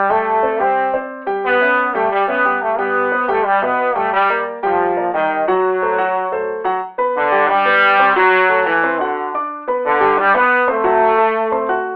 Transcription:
0.09 0.37 G3 medium
0.09 0.60 A3 loud
0.09 0.37 G4 medium
0.09 0.37 G5 medium
0.43 0.57 C4 medium
0.43 0.57 C5 medium
0.43 0.57 D5 medium
0.59 0.87 G3 medium
0.59 0.94 C4 medium
0.59 0.87 G4 medium
0.59 0.88 G5 medium
0.93 1.21 C4 medium
0.93 1.21 C5 medium
0.93 1.21 D5 medium
1.26 1.54 G3 medium
1.26 1.54 G4 medium
1.26 1.55 G5 medium
1.45 1.92 B3 loud
1.61 1.88 C#4 medium
1.61 1.88 C#5 medium
1.61 1.88 E5 medium
1.94 2.22 G3 medium
1.94 2.11 A3 medium
1.94 2.22 G4 medium
1.94 2.22 G5 medium
2.12 2.27 G3 loud
2.28 2.59 B3 loud
2.28 2.42 C#4 medium
2.28 2.42 C#5 medium
2.28 2.42 E5 medium
2.45 2.72 G3 medium
2.45 2.73 G4 medium
2.45 2.73 G5 medium
2.61 2.78 A3 medium
2.78 3.06 G3 medium
2.78 3.29 B3 loud
2.78 3.06 G4 medium
2.78 3.06 G5 medium
3.12 3.26 B3 medium
3.12 3.26 B4 medium
3.12 3.26 C5 medium
3.28 3.56 G3 medium
3.28 3.46 A3 medium
3.28 3.56 G4 medium
3.28 3.56 G5 medium
3.46 3.62 G3 loud
3.62 3.89 B2 medium
3.62 3.96 B3 medium
3.62 3.90 B4 medium
3.62 3.90 E5 medium
3.95 4.23 G3 medium
3.95 4.13 A3 medium
3.95 4.23 G4 medium
3.95 4.23 G5 medium
4.13 4.44 G3 loud
4.30 4.57 A#3 medium
4.30 4.57 A#4 medium
4.30 4.57 D5 medium
4.63 5.10 F3 medium
4.63 4.91 G3 medium
4.63 4.91 G4 medium
4.63 4.91 G5 medium
4.97 5.10 A#3 medium
4.97 5.11 A#4 medium
4.97 5.11 D5 medium
5.14 5.45 D#3 medium
5.14 5.41 G3 medium
5.14 5.42 G4 medium
5.14 5.42 G5 medium
5.48 5.75 F#3 medium
5.48 6.61 F#3 medium
5.48 5.75 F#4 medium
5.48 5.76 F#5 medium
5.82 5.95 A3 medium
5.82 5.95 A4 medium
5.82 5.96 C5 medium
5.98 6.26 F#3 medium
5.98 6.26 F#4 medium
5.98 6.26 F#5 medium
6.32 6.59 A3 medium
6.32 6.59 A4 medium
6.32 6.60 C5 medium
6.64 6.78 F#3 medium
6.64 6.79 F#4 medium
6.64 6.79 F#5 medium
6.98 7.26 B3 medium
6.98 7.26 B4 medium
6.98 7.26 B5 medium
7.16 7.47 D3 loud
7.32 7.46 G3 medium
7.32 7.46 G4 medium
7.32 7.46 G5 medium
7.48 8.16 G3 loud
7.48 7.62 D4 medium
7.48 7.63 D5 medium
7.48 7.63 D6 medium
7.66 7.93 B3 medium
7.66 7.93 B4 medium
7.66 7.93 B5 medium
7.99 8.13 C4 medium
7.99 8.13 C5 medium
7.99 8.13 C6 medium
8.15 8.62 F#3 loud
8.15 8.44 F#3 medium
8.15 8.44 F#4 medium
8.15 8.44 F#5 medium
8.49 8.77 A3 medium
8.49 8.77 A4 medium
8.49 8.77 A5 medium
8.66 8.98 E3 medium
8.83 8.97 C4 medium
8.83 8.97 C5 medium
8.83 8.97 C6 medium
9.00 9.34 D3 medium
9.00 9.28 F#4 medium
9.00 9.28 F#5 medium
9.00 9.28 F#6 medium
9.34 9.62 D4 medium
9.34 9.62 D5 medium
9.34 9.62 D6 medium
9.68 9.95 B3 medium
9.68 9.95 B4 medium
9.68 9.95 B5 medium
9.86 10.16 D3 loud
10.00 10.14 G3 medium
10.00 10.14 G4 medium
10.00 10.15 G5 loud
10.17 10.35 G3 loud
10.17 10.31 D4 medium
10.17 10.31 D5 medium
10.17 10.31 D6 medium
10.34 10.62 B3 medium
10.34 10.69 B3 loud
10.34 10.62 B4 medium
10.34 10.62 B5 medium
10.68 11.96 A3 loud
10.68 10.81 C4 medium
10.68 10.82 C5 medium
10.68 10.82 C6 medium
10.84 11.12 F#3 medium
10.84 11.12 F#4 medium
10.84 11.12 F#5 medium
11.18 11.45 A3 medium
11.18 11.46 A4 medium
11.18 11.46 A5 medium
11.52 11.66 C4 medium
11.52 11.66 C5 medium
11.52 11.66 C6 medium
11.69 11.96 F#4 medium
11.69 11.96 F#5 medium
11.69 11.96 F#6 medium

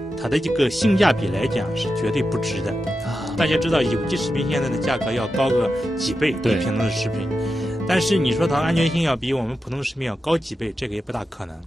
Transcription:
0.00 0.80 E3 soft
0.00 0.80 E4 soft
0.12 0.47 A4 medium
0.48 0.82 B4 medium
0.81 2.83 A2 medium
0.81 1.47 C5 medium
1.00 1.33 E4 soft
1.17 1.50 E3 soft
1.34 1.67 E4 soft
1.50 1.85 E3 soft
1.50 1.83 B4 medium
1.68 2.01 E4 soft
1.84 2.19 E3 soft
1.84 2.50 A4 medium
2.02 2.34 E4 soft
2.20 2.51 E3 soft
2.35 2.67 E4 soft
2.51 2.87 E3 soft
2.51 2.85 C5 medium
2.68 2.86 E4 soft
2.87 4.82 A2 medium
2.87 3.36 E5 medium
3.04 3.36 G#3 soft
3.21 3.69 D4 medium
3.37 3.84 G#3 medium
3.37 3.55 C5 medium
3.53 4.02 E3 soft
3.53 3.70 B4 medium
3.70 4.18 D4 soft
3.70 3.85 A4 medium
3.85 4.33 G#3 soft
3.85 4.18 G#4 medium
4.03 4.52 E3 medium
4.19 4.68 D4 soft
4.19 4.51 A4 medium
4.35 4.85 G#3 soft
4.52 4.84 E3 soft
4.52 4.84 B4 medium
4.69 4.86 D4 medium
4.84 6.78 C3 medium
4.84 5.01 C5 medium
5.00 5.32 A3 medium
5.00 5.16 E5 medium
5.16 5.49 C4 medium
5.16 5.33 D5 loud
5.33 5.64 A3 medium
5.33 5.49 C5 loud
5.50 5.83 C4 soft
5.50 5.82 B4 loud
5.66 5.99 A3 medium
5.83 6.15 C4 medium
5.83 6.47 A4 medium
6.00 6.31 A3 medium
6.16 6.47 C4 soft
6.33 6.63 A3 medium
6.48 6.82 C4 medium
6.48 6.80 C5 medium
6.64 6.80 A3 medium
6.80 8.72 A2 medium
6.80 7.74 E5 medium
6.97 7.30 A4 medium
7.13 7.62 C4 medium
7.31 7.96 A4 medium
7.45 7.63 A3 medium
7.63 8.12 C4 medium
7.80 8.44 A3 medium
7.97 8.28 A4 medium
8.13 8.60 C4 medium
8.30 8.76 A4 medium
8.45 8.77 A3 medium
8.62 8.77 C4 medium
8.77 8.96 C3 medium
8.77 8.96 D5 loud

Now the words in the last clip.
它的这个性价比来讲，是绝对不值的。啊，大家知道，有机食品现在的价格要高个几倍，对比平常的食品。但是你说它安全性要比我们普通的食品要高几倍，这个也不大可能。